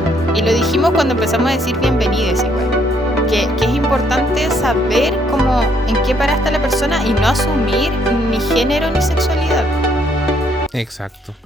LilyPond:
<<
  \new Staff \with { instrumentName = "Synth pluck" } { \time 4/4 \key g \major \tempo 4 = 135 <e' g' b' e''>8 <e' g' b' e''>8 r16 <e' g' b' e''>8 r16 <e' g' b' e''>8. r16 <b e' g' b'>8. r16 | <fis' b' d'' fis''>8 <fis' b' d'' fis''>8 r16 <fis' b' d'' fis''>8 r16 <fis' b' d'' fis''>8. r16 <d' a' b' d''>8. r16 | <a' d'' fis'' a''>8 <a' d'' fis'' a''>8 r16 <fis' b' d'' fis''>8 r16 <e' a' b' e''>8. r16 <d' a' b' d''>8. r16 | <b' d'' g'' b''>8 <b' d'' g'' b''>8 r16 <b' d'' g'' b''>8 r16 <b' d'' g'' b''>8. r16 <g' b' d'' g''>8. r16 |
<g' b' d'' g''>8 <g' b' d'' g''>8 r16 <g' b' d'' g''>8 r16 <g' b' d'' g''>8. r16 <e' g' b' e''>8. r16 | <fis' a' d'' fis''>8 <fis' a' d'' fis''>8 r16 <fis' a' d'' fis''>8 r16 <fis' a' d'' fis''>8. r16 <d' fis' a' d''>8. r16 | }
  \new Staff \with { instrumentName = "Felt piano" } { \time 4/4 \key g \major r4. fis'4 a'4. | a'4 fis'4 fis'4. r8 | r4. fis'4 fis'4. | r1 |
r1 | r1 | }
  \new Staff \with { instrumentName = "Analog synth pad" } { \time 4/4 \key g \major << { d'1~ | d'1~ | d'1 | b1~ |
b1 | fis'1 | } \\ { <e g b>1 | a1~ | a1 | g1~ |
g1 | <d d' a'>1 | } >> }
  \new Staff \with { instrumentName = "Analog synth bass" } { \clef bass \time 4/4 \key g \major e,1 | b,,1 | b,,1 | g,,1 |
g,,1 | d,1 | }
>>